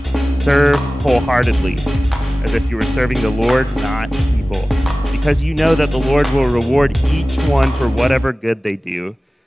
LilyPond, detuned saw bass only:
\new Staff \with { instrumentName = "Detuned saw bass" } { \clef bass \time 4/4 \key g \dorian \tempo 4 = 174 c,2~ c,8. bes,,16 e,8 bes,,8 | g,,2.~ g,,8 r8 | g,,2~ g,,8. f,,8. g,,8 | g,,2.~ g,,8 r8 |
g,,2~ g,,8. e,8. f,,8 | c,2.~ c,8 r8 | }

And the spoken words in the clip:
Serve wholeheartedly, as if you were serving the Lord, not people because you know that the Lord will reward each one for whatever good they do,